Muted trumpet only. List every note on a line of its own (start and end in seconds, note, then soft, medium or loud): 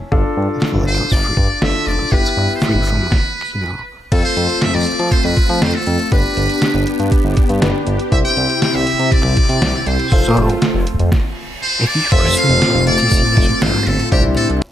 0.87 1.10 C5 medium
1.12 1.64 D5 loud
1.62 1.89 E5 loud
1.87 2.14 D5 loud
2.12 2.55 B4 medium
2.55 2.64 C5 medium
2.62 3.87 B4 medium
4.12 4.24 A4 medium
4.25 4.64 C5 loud
4.62 4.76 E5 loud
4.75 5.13 D5 loud
5.12 5.26 C5 loud
5.24 5.64 B4 loud
5.62 5.76 C5 medium
5.75 6.11 A4 medium
6.12 6.83 B4 medium
8.12 8.18 E5 loud
8.25 8.59 G5 loud
8.62 8.76 G5 loud
8.75 9.14 E5 loud
9.12 9.88 D5 loud
9.87 10.37 C5 medium
11.62 11.88 C5 loud
11.87 12.11 D5 loud
12.12 12.35 E5 loud
12.37 12.83 F5 loud
12.87 13.63 D5 loud
13.62 13.88 C5 loud
13.87 14.11 A4 medium
14.11 14.23 G4 medium
14.37 14.48 A4 medium